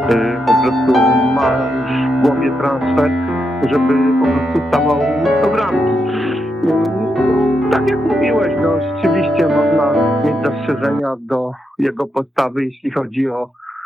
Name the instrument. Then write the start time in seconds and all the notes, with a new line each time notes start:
grand piano
Already playing: A4 F5
0.02 C2
0.47 C3 A5
0.95 A3 G5
1.41 C2 A#4 E5
1.89 C3
2.36 E3
2.81 F2
3.28 F3
3.75 C4
4.24 E2
4.74 D3 F#5
5.00 E5
5.24 G#3 C#5
5.71 A2 C#4 F#4
6.22 E3
6.69 A2 E4
7.16 D2 C4 F#4
7.61 A2 G#4
8.10 D3 D4 G4
8.57 G2
9.03 D3 E4
9.50 A3 D4
9.94 A2 B3 E4
10.39 E3
10.83 A3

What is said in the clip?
po prostu ma w głowie transfer żeby po prostu stawał do bramki. No, tak jak mówiłeś, no rzeczywiście można mieć zastrzeżenia do jego postawy, jeśli chodzi o